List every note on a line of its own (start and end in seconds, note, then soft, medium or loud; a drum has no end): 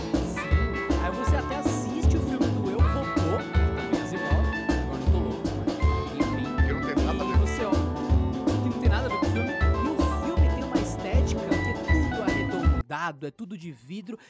0.00 0.13 A2 medium
0.00 0.13 E3 medium
0.00 0.13 A3 medium
0.00 0.13 C#4 medium
0.00 0.13 E4 medium
0.13 0.35 A#1 medium
0.13 0.34 A2 medium
0.13 0.36 E3 medium
0.13 0.35 F#3 loud
0.13 0.37 A3 medium
0.13 0.36 C#4 medium
0.13 0.35 E4 medium
0.13 snare loud
0.13 hi-hat pedal medium
0.36 0.51 A2 medium
0.36 0.51 F#3 medium
0.36 0.51 A3 soft
0.36 0.51 C#4 medium
0.36 0.51 E4 medium
0.36 0.49 C#5 medium
0.36 0.51 E5 medium
0.36 muted upright bass stroke medium
0.36 snare soft
0.51 0.73 B1 medium
0.51 0.74 A2 medium
0.51 0.72 A2 medium
0.51 0.75 E3 medium
0.51 0.73 G3 loud
0.51 0.75 A3 medium
0.51 0.74 C#4 medium
0.51 0.73 E4 medium
0.51 0.72 C#5 medium
0.51 0.73 E5 medium
0.51 kick loud
0.51 snare soft
0.73 0.88 A2 medium
0.73 0.89 G3 loud
0.73 0.88 A3 soft
0.73 0.89 C#4 medium
0.73 0.89 E4 medium
0.73 0.88 C#5 medium
0.73 0.89 E5 medium
0.73 muted upright bass stroke medium
0.73 snare soft
0.89 1.10 C#2 loud
0.89 1.10 A2 medium
0.89 1.12 E3 medium
0.89 1.10 F#3 medium
0.89 1.12 A3 medium
0.89 1.12 C#4 medium
0.89 1.11 E4 medium
0.89 1.10 A4 medium
0.89 1.12 C5 medium
0.89 snare loud
0.89 hi-hat pedal medium
1.11 1.26 A2 medium
1.11 1.26 F#3 medium
1.11 1.27 A3 soft
1.11 1.28 C#4 medium
1.11 1.27 E4 medium
1.11 1.26 A4 medium
1.11 1.26 C5 loud
1.11 muted upright bass stroke medium
1.11 snare soft
1.27 1.49 D2 medium
1.27 1.48 D3 medium
1.27 1.50 D3 medium
1.27 1.51 A3 medium
1.27 1.48 A3 loud
1.27 1.51 D4 medium
1.27 1.49 F#4 loud
1.27 1.49 A4 medium
1.27 1.50 C5 medium
1.27 kick loud
1.27 snare soft
1.39 snare soft
1.50 1.64 D3 medium
1.50 1.64 A3 medium
1.50 1.64 A3 soft
1.50 1.65 D4 medium
1.50 1.66 F#4 medium
1.50 2.61 F#4 loud
1.50 muted upright bass stroke medium
1.50 snare soft
1.65 1.87 A2 medium
1.65 1.88 D3 medium
1.65 1.86 D3 medium
1.65 1.88 A3 medium
1.65 1.86 B3 medium
1.65 1.88 D4 medium
1.65 1.86 F#4 medium
1.65 snare loud
1.65 hi-hat pedal medium
1.87 2.02 D3 medium
1.87 2.02 A3 soft
1.87 2.02 B3 medium
1.87 2.03 D4 soft
1.87 2.03 F#4 medium
1.87 muted upright bass stroke medium
1.87 snare soft
2.02 2.25 F#2 medium
2.02 2.26 D3 loud
2.02 2.24 D3 medium
2.02 2.26 A3 loud
2.02 2.24 C4 medium
2.02 2.26 D4 loud
2.02 2.24 F#4 loud
2.02 kick loud
2.02 snare soft
2.15 snare soft
2.26 2.39 D3 medium
2.26 2.40 A3 medium
2.26 2.40 C4 medium
2.26 2.41 D4 medium
2.26 2.41 F#4 medium
2.26 muted upright bass stroke medium
2.26 snare soft
2.40 2.63 G#2 medium
2.40 2.63 D3 medium
2.40 2.61 D3 medium
2.40 2.64 A3 medium
2.40 2.61 B3 medium
2.40 2.63 D4 medium
2.40 2.61 F#4 medium
2.40 snare loud
2.40 hi-hat pedal medium
2.63 2.78 D3 medium
2.63 2.79 A3 medium
2.63 2.78 B3 medium
2.63 2.79 D4 medium
2.63 2.79 F#4 medium
2.63 muted upright bass stroke medium
2.63 snare soft
2.79 2.99 A2 medium
2.79 3.01 A2 medium
2.79 3.02 A2 medium
2.79 3.00 E3 medium
2.79 3.02 E3 medium
2.79 3.02 A3 medium
2.79 3.01 C#4 medium
2.79 3.00 E4 medium
2.79 3.00 C#5 medium
2.79 3.02 E5 medium
2.79 kick loud
2.79 snare soft
2.90 snare soft
3.01 3.16 A2 medium
3.01 3.16 E3 medium
3.01 3.16 A3 soft
3.01 3.17 C#4 soft
3.01 3.17 E4 medium
3.01 3.15 C#5 medium
3.01 3.16 E5 medium
3.01 muted upright bass stroke medium
3.01 snare soft
3.16 3.39 F#2 loud
3.16 3.38 A2 medium
3.16 3.39 E3 medium
3.16 3.38 F#3 medium
3.16 3.40 A3 medium
3.16 3.39 C#4 medium
3.16 3.38 E4 medium
3.16 3.38 C#5 medium
3.16 3.39 E5 medium
3.16 snare loud
3.16 hi-hat pedal medium
3.38 3.54 A2 medium
3.38 3.54 F#3 medium
3.38 3.53 A3 soft
3.38 3.54 C#4 medium
3.38 3.55 E4 medium
3.38 3.52 A4 medium
3.38 3.53 F#5 medium
3.38 muted upright bass stroke medium
3.38 snare soft
3.53 3.77 E2 medium
3.53 3.77 A2 medium
3.53 3.76 A2 medium
3.53 3.77 E3 medium
3.53 3.76 G3 loud
3.53 3.78 A3 medium
3.53 3.76 C#4 medium
3.53 3.75 E4 medium
3.53 3.75 A4 medium
3.53 3.77 F#5 medium
3.53 kick loud
3.53 snare soft
3.76 3.92 A2 medium
3.76 3.92 G3 loud
3.76 3.92 A3 soft
3.76 3.93 C#4 medium
3.76 3.92 E4 medium
3.76 3.92 A4 medium
3.76 3.94 F#5 medium
3.76 muted upright bass stroke medium
3.76 snare soft
3.92 4.14 A1 loud
3.92 4.14 A2 medium
3.92 4.15 E3 medium
3.92 4.14 F#3 medium
3.92 4.16 A3 medium
3.92 4.15 C#4 medium
3.92 4.13 E4 medium
3.92 4.13 C#5 medium
3.92 4.14 A5 loud
3.92 snare loud
3.92 hi-hat pedal medium
4.15 4.30 A2 medium
4.15 4.30 F#3 loud
4.15 4.30 A3 medium
4.15 4.31 C#4 medium
4.15 4.30 E4 medium
4.15 4.29 C#5 medium
4.15 4.29 A5 medium
4.15 muted upright bass stroke soft
4.15 snare soft
4.24 snare soft
4.30 4.53 C#2 loud
4.30 4.53 A2 medium
4.30 4.52 A2 medium
4.30 4.54 E3 medium
4.30 4.52 E3 medium
4.30 4.54 A3 medium
4.30 4.53 C#4 medium
4.30 4.52 E4 medium
4.30 4.52 C#5 medium
4.30 4.51 A5 medium
4.30 kick loud
4.30 snare soft
4.43 snare soft
4.53 4.68 A2 medium
4.53 4.68 E3 medium
4.53 4.68 A3 soft
4.53 4.69 C#4 medium
4.53 4.69 E4 medium
4.53 5.64 A5 loud
4.53 muted upright bass stroke medium
4.53 snare soft
4.68 4.90 B1 medium
4.68 4.90 A2 medium
4.68 4.91 E3 medium
4.68 4.90 F#3 loud
4.68 4.92 A3 medium
4.68 4.91 C#4 medium
4.68 4.89 E4 medium
4.68 snare loud
4.68 hi-hat pedal loud
4.91 5.05 A2 medium
4.91 5.06 F#3 medium
4.91 5.04 A3 soft
4.91 5.05 C#4 soft
4.91 5.05 E4 medium
4.91 muted upright bass stroke medium
4.91 snare soft
5.00 snare soft
5.05 5.28 A1 medium
5.05 5.29 A2 medium
5.05 5.27 A2 medium
5.05 5.29 E3 loud
5.05 5.27 G3 loud
5.05 5.29 A3 loud
5.05 5.29 C#4 loud
5.05 5.28 E4 loud
5.05 kick loud
5.05 snare soft
5.29 5.43 A2 medium
5.29 5.43 G3 medium
5.29 5.43 A3 soft
5.29 5.44 C#4 medium
5.29 5.44 E4 medium
5.29 muted upright bass stroke medium
5.29 snare soft
5.44 5.66 G1 loud
5.44 5.65 A2 medium
5.44 5.67 E3 medium
5.44 5.65 F#3 medium
5.44 5.67 A3 medium
5.44 5.67 C#4 medium
5.44 5.65 E4 medium
5.44 snare medium
5.44 hi-hat pedal medium
5.66 5.81 A2 medium
5.66 5.81 F#3 medium
5.66 5.82 A3 medium
5.66 5.83 C#4 medium
5.66 5.82 E4 medium
5.66 muted upright bass stroke medium
5.66 snare loud
5.80 6.04 F#1 medium
5.80 6.05 D3 medium
5.80 6.03 D3 medium
5.80 6.05 A3 medium
5.80 6.03 A3 loud
5.80 6.05 D4 medium
5.80 6.06 C6 medium
5.80 kick loud
5.80 snare soft
5.80 crash medium
5.84 6.04 F#4 medium
6.05 6.19 D3 medium
6.05 6.19 A3 medium
6.05 6.20 A3 soft
6.05 6.21 D4 medium
6.05 6.20 F#4 medium
6.05 muted upright bass stroke medium
6.05 snare soft
6.20 6.42 G#1 medium
6.20 6.43 D3 medium
6.20 6.41 D3 medium
6.20 6.43 A3 medium
6.20 6.41 B3 loud
6.20 6.43 D4 medium
6.20 6.42 F#4 medium
6.20 6.33 C6 medium
6.20 snare loud
6.20 hi-hat pedal loud
6.33 6.45 A5 medium
6.43 6.57 D3 medium
6.43 6.58 A3 soft
6.43 6.57 B3 medium
6.43 6.59 D4 soft
6.43 6.58 F#4 medium
6.43 6.58 E5 loud
6.43 muted upright bass stroke medium
6.43 snare soft
6.58 6.80 A1 medium
6.58 6.79 D3 medium
6.58 6.81 D3 medium
6.58 6.82 A3 medium
6.58 6.79 C4 medium
6.58 6.81 D4 medium
6.58 6.80 F#4 medium
6.58 6.71 A5 medium
6.58 kick loud
6.58 snare soft
6.70 6.83 E5 medium
6.81 6.95 D3 medium
6.81 6.96 A3 soft
6.81 6.95 C4 medium
6.81 6.97 D4 medium
6.81 6.96 F#4 medium
6.81 6.96 D5 medium
6.81 muted upright bass stroke medium
6.81 snare soft
6.96 7.19 C#2 medium
6.96 7.19 D3 medium
6.96 7.17 D3 medium
6.96 7.19 A3 medium
6.96 7.18 B3 medium
6.96 7.19 D4 medium
6.96 7.18 F#4 medium
6.96 7.08 C5 loud
6.96 snare loud
6.96 hi-hat pedal medium
7.08 7.21 D5 loud
7.19 7.33 D3 medium
7.19 7.34 A3 soft
7.19 7.33 B3 medium
7.19 7.34 D4 medium
7.19 7.34 F#4 medium
7.19 7.34 C5 loud
7.19 muted upright bass stroke medium
7.19 snare soft
7.27 snare soft
7.34 7.56 D2 medium
7.34 7.57 D3 medium
7.34 7.55 D3 medium
7.34 7.57 A3 medium
7.34 7.55 A3 loud
7.34 7.57 D4 medium
7.34 7.55 F#4 loud
7.34 7.46 A4 loud
7.34 kick loud
7.34 snare soft
7.46 7.59 E4 medium
7.57 7.71 D3 medium
7.57 7.71 A3 medium
7.57 7.72 A3 soft
7.57 7.72 D4 medium
7.57 8.70 D4 loud
7.57 7.72 F#4 medium
7.57 muted upright bass stroke medium
7.57 snare soft
7.72 7.95 E2 medium
7.72 7.95 D3 medium
7.72 7.93 D3 medium
7.72 7.95 A3 medium
7.72 7.93 B3 medium
7.72 7.95 D4 medium
7.72 7.93 F#4 medium
7.72 snare loud
7.72 hi-hat pedal loud
7.95 8.09 D3 medium
7.95 8.09 A3 soft
7.95 8.09 B3 medium
7.95 8.10 D4 medium
7.95 8.10 F#4 medium
7.95 muted upright bass stroke medium
7.95 snare soft
8.02 snare soft
8.09 8.32 F#2 loud
8.09 8.33 D3 medium
8.09 8.31 D3 medium
8.09 8.33 A3 loud
8.09 8.31 C4 medium
8.09 8.33 D4 medium
8.09 8.31 F#4 loud
8.09 kick loud
8.09 snare soft
8.32 8.47 D3 medium
8.32 8.47 A3 medium
8.32 8.47 C4 medium
8.32 8.48 D4 medium
8.32 8.48 F#4 medium
8.32 muted upright bass stroke medium
8.32 snare soft
8.47 8.70 G#2 loud
8.47 8.71 D3 medium
8.47 8.68 D3 medium
8.47 8.71 A3 medium
8.47 8.69 B3 medium
8.47 8.70 D4 medium
8.47 8.69 F#4 medium
8.47 snare loud
8.47 hi-hat pedal medium
8.70 8.85 D3 medium
8.70 8.85 A3 medium
8.70 8.85 B3 medium
8.70 8.86 D4 medium
8.70 8.86 F#4 medium
8.70 muted upright bass stroke medium
8.70 snare soft
8.85 9.07 A2 medium
8.85 9.08 A2 loud
8.85 9.07 A2 loud
8.85 9.09 E3 medium
8.85 9.07 E3 loud
8.85 9.09 A3 loud
8.85 9.08 C#4 loud
8.85 9.07 E4 loud
8.85 8.99 C#5 loud
8.85 9.00 E5 loud
8.85 9.00 A5 loud
8.85 kick loud
8.85 snare soft
8.96 snare soft
9.07 9.22 A2 medium
9.07 9.23 E3 medium
9.07 9.23 A3 medium
9.07 9.23 C#4 medium
9.07 9.24 E4 medium
9.07 9.18 C#5 medium
9.07 9.18 E5 medium
9.07 9.18 F#5 medium
9.07 9.22 C6 loud
9.07 muted upright bass stroke medium
9.07 snare soft
9.22 9.46 F#2 medium
9.22 9.44 A2 medium
9.22 9.46 E3 medium
9.22 9.45 F#3 loud
9.22 9.47 A3 medium
9.22 9.46 C#4 medium
9.22 9.45 E4 medium
9.22 9.37 C#5 medium
9.22 9.37 E5 medium
9.22 9.35 A5 loud
9.22 9.38 A5 medium
9.22 snare loud
9.22 hi-hat pedal medium
9.36 9.48 G5 loud
9.45 9.61 A2 medium
9.45 9.61 F#3 medium
9.45 9.61 A3 medium
9.45 9.62 C#4 soft
9.45 9.62 E4 medium
9.45 9.55 C#5 medium
9.45 9.56 E5 medium
9.45 9.56 G#5 medium
9.45 9.61 A5 loud
9.45 muted upright bass stroke medium
9.45 snare soft
9.61 9.83 E2 loud
9.61 9.84 A2 medium
9.61 9.83 A2 medium
9.61 9.85 E3 medium
9.61 9.83 G3 medium
9.61 9.85 A3 loud
9.61 9.84 C#4 loud
9.61 9.83 E4 medium
9.61 9.75 C#5 medium
9.61 9.73 E5 loud
9.61 9.76 E5 medium
9.61 9.76 A5 medium
9.61 kick loud
9.61 snare soft
9.73 9.86 C5 loud
9.73 snare soft
9.84 9.98 A2 medium
9.84 9.99 G3 medium
9.84 9.99 A3 soft
9.84 10.00 C#4 medium
9.84 9.99 E4 medium
9.84 9.99 A4 medium
9.84 9.93 C#5 medium
9.84 9.94 E5 medium
9.84 9.94 A5 medium
9.84 muted upright bass stroke medium
9.84 snare soft
9.98 10.22 D2 loud
9.98 10.20 A2 medium
9.98 10.22 E3 medium
9.98 10.20 F#3 medium
9.98 10.23 A3 medium
9.98 10.22 C#4 medium
9.98 10.20 E4 medium
9.98 10.12 C5 loud
9.98 10.13 C#5 loud
9.98 10.13 E5 medium
9.98 10.14 A5 loud
9.98 snare loud
9.98 hi-hat pedal medium
10.11 10.24 G4 loud
10.21 10.36 A2 medium
10.21 10.37 F#3 medium
10.21 10.36 A3 medium
10.21 10.36 C#4 soft
10.21 10.37 E4 medium
10.21 10.36 E4 loud
10.21 10.31 C#5 loud
10.21 10.31 E5 medium
10.21 10.31 A5 loud
10.21 muted upright bass stroke medium
10.21 snare soft
10.36 10.59 C#2 medium
10.36 10.60 A2 medium
10.36 10.58 A2 medium
10.36 10.60 E3 medium
10.36 10.58 E3 medium
10.36 10.60 A3 medium
10.36 10.60 C#4 medium
10.36 11.11 E4 loud
10.36 10.58 E4 loud
10.36 10.50 C#5 medium
10.36 10.51 E5 medium
10.36 10.51 A5 loud
10.36 kick loud
10.36 snare soft
10.48 snare soft
10.60 10.74 A2 medium
10.60 10.75 E3 loud
10.60 10.74 A3 medium
10.60 10.75 C#4 medium
10.60 10.75 E4 medium
10.60 10.69 C#5 medium
10.60 10.69 E5 medium
10.60 10.70 A5 medium
10.60 muted upright bass stroke medium
10.60 snare soft
10.74 10.98 A1 medium
10.74 10.96 A2 medium
10.74 10.98 E3 medium
10.74 10.96 F#3 loud
10.74 10.98 A3 medium
10.74 10.97 C#4 medium
10.74 10.96 E4 medium
10.74 10.89 C#5 medium
10.74 10.89 E5 medium
10.74 10.90 A5 medium
10.74 snare loud
10.74 hi-hat pedal loud
10.97 11.12 A2 medium
10.97 11.12 F#3 medium
10.97 11.13 A3 medium
10.97 11.13 C#4 medium
10.97 11.13 E4 medium
10.97 11.07 C#5 medium
10.97 11.07 E5 medium
10.97 11.08 F#5 medium
10.97 muted upright bass stroke medium
10.97 snare soft
11.12 11.35 E1 medium
11.12 11.36 A2 medium
11.12 11.34 A2 medium
11.12 11.36 E3 medium
11.12 11.35 G3 medium
11.12 11.36 A3 loud
11.12 11.36 C#4 loud
11.12 11.34 E4 loud
11.12 11.26 C#5 medium
11.12 11.27 E5 medium
11.12 11.27 A5 loud
11.12 kick loud
11.12 snare soft
11.25 snare soft
11.35 11.50 A2 medium
11.35 11.50 G3 medium
11.35 11.51 A3 medium
11.35 11.52 C#4 medium
11.35 11.51 E4 medium
11.35 11.44 C#5 loud
11.35 11.45 E5 medium
11.35 11.45 A5 loud
11.35 muted upright bass stroke medium
11.35 snare soft
11.50 11.73 F#1 loud
11.50 11.72 A2 medium
11.50 11.74 E3 medium
11.50 11.72 F#3 loud
11.50 11.74 A3 medium
11.50 11.73 C#4 medium
11.50 11.72 E4 medium
11.50 11.64 C#5 medium
11.50 11.65 E5 medium
11.50 11.65 G#5 loud
11.50 11.73 B5 loud
11.50 snare loud
11.50 hi-hat pedal medium
11.73 11.88 A2 medium
11.73 11.88 F#3 medium
11.73 11.89 A3 soft
11.73 11.89 C#4 medium
11.73 11.88 E4 medium
11.73 11.83 C#5 medium
11.73 11.83 E5 medium
11.73 11.83 A5 loud
11.73 muted upright bass stroke medium
11.73 snare soft
11.82 snare soft
11.88 12.11 E1 medium
11.88 12.11 E2 medium
11.88 12.10 E2 medium
11.88 12.11 B2 medium
11.88 12.10 B2 medium
11.88 12.12 E3 medium
11.88 12.11 G#3 medium
11.88 12.10 B3 medium
11.88 12.10 E4 medium
11.88 12.02 B4 loud
11.88 12.03 E5 medium
11.88 12.03 G#5 loud
11.88 12.10 B5 medium
11.88 kick loud
11.88 snare soft
12.01 snare soft
12.11 12.26 E2 medium
12.11 12.26 B2 medium
12.11 12.25 E3 soft
12.11 12.26 G#3 medium
12.11 12.27 B3 medium
12.11 12.26 E4 medium
12.11 12.20 B4 medium
12.11 12.21 E5 medium
12.11 12.26 F#5 medium
12.11 12.21 G#5 medium
12.11 muted upright bass stroke medium
12.11 snare soft
12.26 12.49 G#1 medium
12.26 12.47 E2 medium
12.26 12.47 C#3 medium
12.26 12.49 E3 medium
12.26 12.49 G#3 medium
12.26 12.48 B3 medium
12.26 12.47 E4 medium
12.26 12.41 B4 medium
12.26 12.41 E5 medium
12.26 12.41 G#5 medium
12.26 12.49 B5 loud
12.26 snare loud
12.26 hi-hat pedal medium
12.48 12.63 E2 medium
12.48 12.64 C#3 medium
12.48 12.64 E3 soft
12.48 12.65 G#3 soft
12.48 12.64 B3 medium
12.48 12.64 E4 medium
12.48 12.58 B4 medium
12.48 12.59 E5 medium
12.48 12.63 F#5 medium
12.48 12.59 G#5 medium
12.48 muted upright bass stroke medium
12.48 snare soft
12.58 snare soft
12.63 12.81 B1 medium
12.63 12.81 E2 medium
12.63 12.81 B2 medium
12.63 12.81 D3 medium
12.63 12.81 E3 medium
12.63 12.81 G#3 medium
12.63 12.81 B3 medium
12.63 12.81 E4 medium
12.63 12.78 B4 medium
12.63 12.81 E5 medium
12.63 12.78 E5 medium
12.63 12.79 G#5 medium
12.63 kick loud
12.63 snare soft